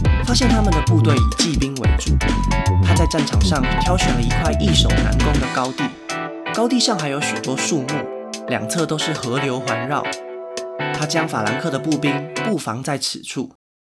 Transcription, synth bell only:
0, 0, Header, 1, 2, 480
1, 0, Start_track
1, 0, Tempo, 447761
1, 55, Time_signature, 4, 2, 24, 8
1, 13444, End_track
2, 0, Start_track
2, 0, Title_t, "Synth bell"
2, 0, Program_c, 0, 98
2, 533, Note_on_c, 0, 79, 85
2, 634, Note_off_c, 0, 79, 0
2, 688, Note_on_c, 0, 79, 77
2, 743, Note_off_c, 0, 79, 0
2, 771, Note_on_c, 0, 83, 94
2, 943, Note_off_c, 0, 83, 0
2, 1168, Note_on_c, 0, 86, 86
2, 1223, Note_off_c, 0, 86, 0
2, 1253, Note_on_c, 0, 86, 78
2, 1353, Note_off_c, 0, 86, 0
2, 2454, Note_on_c, 0, 83, 90
2, 2624, Note_off_c, 0, 83, 0
2, 2694, Note_on_c, 0, 81, 90
2, 2794, Note_off_c, 0, 81, 0
2, 2850, Note_on_c, 0, 81, 72
2, 2904, Note_off_c, 0, 81, 0
2, 3174, Note_on_c, 0, 83, 90
2, 3344, Note_off_c, 0, 83, 0
2, 4049, Note_on_c, 0, 81, 93
2, 4117, Note_off_c, 0, 81, 0
2, 4133, Note_on_c, 0, 78, 88
2, 4234, Note_off_c, 0, 78, 0
2, 4289, Note_on_c, 0, 78, 75
2, 4343, Note_off_c, 0, 78, 0
2, 4771, Note_on_c, 0, 76, 86
2, 5428, Note_off_c, 0, 76, 0
2, 13444, End_track
0, 0, End_of_file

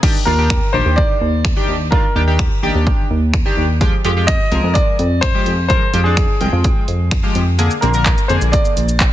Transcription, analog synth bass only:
0, 0, Header, 1, 2, 480
1, 0, Start_track
1, 0, Key_signature, -3, "major"
1, 0, Tempo, 472441
1, 30, Time_signature, 4, 2, 24, 8
1, 9274, End_track
2, 0, Start_track
2, 0, Title_t, "Analog synth bass"
2, 0, Program_c, 0, 38
2, 269, Note_on_c, 0, 39, 90
2, 612, Note_off_c, 0, 39, 0
2, 750, Note_on_c, 0, 34, 89
2, 835, Note_off_c, 0, 34, 0
2, 870, Note_on_c, 0, 39, 97
2, 1041, Note_off_c, 0, 39, 0
2, 1230, Note_on_c, 0, 39, 102
2, 1572, Note_off_c, 0, 39, 0
2, 1710, Note_on_c, 0, 39, 86
2, 2052, Note_off_c, 0, 39, 0
2, 2191, Note_on_c, 0, 39, 94
2, 2532, Note_off_c, 0, 39, 0
2, 2671, Note_on_c, 0, 34, 86
2, 2757, Note_off_c, 0, 34, 0
2, 2792, Note_on_c, 0, 39, 96
2, 2962, Note_off_c, 0, 39, 0
2, 3151, Note_on_c, 0, 39, 98
2, 3493, Note_off_c, 0, 39, 0
2, 3630, Note_on_c, 0, 39, 89
2, 3972, Note_off_c, 0, 39, 0
2, 4111, Note_on_c, 0, 41, 92
2, 4453, Note_off_c, 0, 41, 0
2, 4591, Note_on_c, 0, 36, 86
2, 4677, Note_off_c, 0, 36, 0
2, 4711, Note_on_c, 0, 41, 99
2, 4882, Note_off_c, 0, 41, 0
2, 5071, Note_on_c, 0, 41, 99
2, 5413, Note_off_c, 0, 41, 0
2, 5551, Note_on_c, 0, 41, 88
2, 5893, Note_off_c, 0, 41, 0
2, 6030, Note_on_c, 0, 41, 89
2, 6372, Note_off_c, 0, 41, 0
2, 6511, Note_on_c, 0, 36, 86
2, 6596, Note_off_c, 0, 36, 0
2, 6630, Note_on_c, 0, 41, 101
2, 6801, Note_off_c, 0, 41, 0
2, 6990, Note_on_c, 0, 41, 99
2, 7332, Note_off_c, 0, 41, 0
2, 7469, Note_on_c, 0, 41, 84
2, 7811, Note_off_c, 0, 41, 0
2, 7949, Note_on_c, 0, 34, 91
2, 8292, Note_off_c, 0, 34, 0
2, 8430, Note_on_c, 0, 41, 85
2, 8516, Note_off_c, 0, 41, 0
2, 8549, Note_on_c, 0, 34, 100
2, 8721, Note_off_c, 0, 34, 0
2, 8909, Note_on_c, 0, 34, 96
2, 9251, Note_off_c, 0, 34, 0
2, 9274, End_track
0, 0, End_of_file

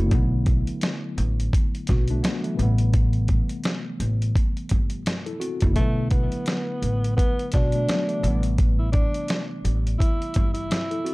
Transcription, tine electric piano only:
0, 0, Header, 1, 2, 480
1, 0, Start_track
1, 0, Tempo, 705882
1, 78, Time_signature, 4, 2, 24, 8
1, 7570, End_track
2, 0, Start_track
2, 0, Title_t, "Tine electric piano"
2, 0, Program_c, 0, 4
2, 0, Control_c, 0, 64, 127
2, 0, Note_on_c, 0, 59, 54
2, 0, Note_on_c, 0, 60, 61
2, 0, Note_on_c, 0, 64, 74
2, 0, Note_on_c, 0, 66, 76
2, 0, Note_on_c, 0, 69, 66
2, 44, Note_on_c, 0, 50, 80
2, 62, Note_on_c, 0, 54, 74
2, 80, Note_on_c, 0, 57, 74
2, 87, Control_c, 0, 64, 0
2, 88, Note_off_c, 0, 60, 0
2, 88, Note_off_c, 0, 69, 0
2, 90, Note_off_c, 0, 59, 0
2, 93, Note_off_c, 0, 66, 0
2, 98, Note_on_c, 0, 59, 86
2, 211, Note_off_c, 0, 64, 0
2, 214, Control_c, 0, 64, 127
2, 1246, Note_off_c, 0, 54, 0
2, 1255, Note_off_c, 0, 57, 0
2, 1264, Note_off_c, 0, 59, 0
2, 1291, Note_on_c, 0, 66, 68
2, 1295, Note_on_c, 0, 59, 55
2, 1421, Note_off_c, 0, 66, 0
2, 1424, Note_off_c, 0, 59, 0
2, 1430, Note_on_c, 0, 62, 81
2, 1434, Note_on_c, 0, 57, 67
2, 1517, Note_off_c, 0, 62, 0
2, 1517, Note_on_c, 0, 59, 78
2, 1520, Note_off_c, 0, 57, 0
2, 1521, Note_on_c, 0, 54, 66
2, 1654, Note_off_c, 0, 59, 0
2, 1654, Note_on_c, 0, 57, 67
2, 1656, Note_off_c, 0, 54, 0
2, 1658, Note_on_c, 0, 52, 60
2, 1714, Note_off_c, 0, 50, 0
2, 1732, Note_on_c, 0, 47, 65
2, 1741, Note_off_c, 0, 52, 0
2, 1749, Note_on_c, 0, 52, 73
2, 1767, Control_c, 0, 64, 0
2, 1767, Note_on_c, 0, 55, 69
2, 1776, Note_on_c, 0, 48, 74
2, 1785, Note_on_c, 0, 59, 94
2, 1798, Note_off_c, 0, 47, 0
2, 1875, Control_c, 0, 64, 127
2, 1886, Note_off_c, 0, 57, 0
2, 3184, Note_off_c, 0, 59, 0
2, 3577, Note_on_c, 0, 69, 69
2, 3581, Note_on_c, 0, 64, 59
2, 3646, Note_off_c, 0, 52, 0
2, 3655, Note_off_c, 0, 55, 0
2, 3660, Note_off_c, 0, 48, 0
2, 3670, Note_off_c, 0, 69, 0
2, 3672, Note_off_c, 0, 64, 0
2, 3672, Note_on_c, 0, 66, 77
2, 3676, Note_on_c, 0, 60, 61
2, 3811, Note_off_c, 0, 66, 0
2, 3814, Note_off_c, 0, 60, 0
2, 3825, Note_on_c, 0, 64, 72
2, 3829, Note_on_c, 0, 59, 54
2, 3885, Note_on_c, 0, 50, 79
2, 3903, Note_on_c, 0, 54, 77
2, 3921, Note_on_c, 0, 57, 72
2, 3925, Control_c, 0, 64, 0
2, 3930, Note_off_c, 0, 59, 0
2, 3938, Note_on_c, 0, 59, 85
2, 4039, Control_c, 0, 64, 127
2, 4052, Note_off_c, 0, 64, 0
2, 5086, Note_off_c, 0, 54, 0
2, 5095, Note_off_c, 0, 57, 0
2, 5104, Note_off_c, 0, 59, 0
2, 5131, Note_on_c, 0, 66, 67
2, 5135, Note_on_c, 0, 59, 54
2, 5261, Note_off_c, 0, 66, 0
2, 5263, Note_off_c, 0, 59, 0
2, 5270, Note_on_c, 0, 62, 75
2, 5274, Note_on_c, 0, 57, 64
2, 5357, Note_on_c, 0, 59, 75
2, 5358, Note_off_c, 0, 62, 0
2, 5359, Note_off_c, 0, 57, 0
2, 5361, Note_on_c, 0, 54, 65
2, 5493, Note_on_c, 0, 57, 66
2, 5494, Note_off_c, 0, 59, 0
2, 5496, Note_off_c, 0, 54, 0
2, 5497, Note_on_c, 0, 52, 58
2, 5554, Note_off_c, 0, 50, 0
2, 5572, Note_on_c, 0, 47, 65
2, 5582, Note_off_c, 0, 52, 0
2, 5590, Note_on_c, 0, 52, 70
2, 5606, Control_c, 0, 64, 0
2, 5608, Note_on_c, 0, 55, 70
2, 5616, Note_on_c, 0, 48, 70
2, 5625, Note_on_c, 0, 59, 91
2, 5638, Note_off_c, 0, 47, 0
2, 5725, Note_off_c, 0, 57, 0
2, 5744, Control_c, 0, 64, 127
2, 7024, Note_off_c, 0, 59, 0
2, 7418, Note_on_c, 0, 69, 67
2, 7422, Note_on_c, 0, 64, 60
2, 7487, Note_off_c, 0, 52, 0
2, 7496, Note_off_c, 0, 55, 0
2, 7500, Note_off_c, 0, 48, 0
2, 7511, Note_off_c, 0, 69, 0
2, 7512, Note_on_c, 0, 66, 74
2, 7513, Note_off_c, 0, 64, 0
2, 7516, Note_on_c, 0, 60, 62
2, 7570, Note_off_c, 0, 60, 0
2, 7570, Note_off_c, 0, 66, 0
2, 7570, End_track
0, 0, End_of_file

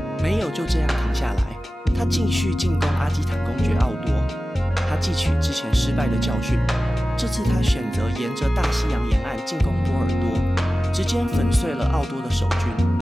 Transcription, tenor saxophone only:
0, 0, Header, 1, 2, 480
1, 0, Start_track
1, 0, Tempo, 967742
1, 928, Time_signature, 4, 2, 24, 8
1, 6451, End_track
2, 0, Start_track
2, 0, Title_t, "Tenor saxophone"
2, 0, Program_c, 0, 66
2, 0, Note_on_c, 0, 63, 104
2, 208, Note_on_c, 0, 65, 102
2, 216, Note_off_c, 0, 63, 0
2, 688, Note_off_c, 0, 65, 0
2, 1644, Note_on_c, 0, 61, 85
2, 1885, Note_on_c, 0, 63, 98
2, 1893, Note_off_c, 0, 61, 0
2, 2256, Note_on_c, 0, 60, 84
2, 2263, Note_off_c, 0, 63, 0
2, 2329, Note_off_c, 0, 60, 0
2, 2332, Note_on_c, 0, 61, 66
2, 2361, Note_on_c, 0, 60, 90
2, 2368, Note_off_c, 0, 61, 0
2, 2604, Note_on_c, 0, 61, 101
2, 2611, Note_off_c, 0, 60, 0
2, 3324, Note_on_c, 0, 63, 102
2, 3332, Note_off_c, 0, 61, 0
2, 3682, Note_off_c, 0, 63, 0
2, 3808, Note_on_c, 0, 65, 109
2, 4047, Note_on_c, 0, 68, 116
2, 4054, Note_off_c, 0, 65, 0
2, 4525, Note_on_c, 0, 60, 106
2, 4533, Note_off_c, 0, 68, 0
2, 5252, Note_on_c, 0, 63, 97
2, 5259, Note_off_c, 0, 60, 0
2, 5492, Note_on_c, 0, 58, 89
2, 5499, Note_off_c, 0, 63, 0
2, 6210, Note_off_c, 0, 58, 0
2, 6451, End_track
0, 0, End_of_file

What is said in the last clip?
没有就这样停下来，他继续进攻阿基坦公爵奥多。他汲取之前失败的教训，这次他选择沿着大西洋沿岸进攻波尔多，直接粉碎了奥多的守军。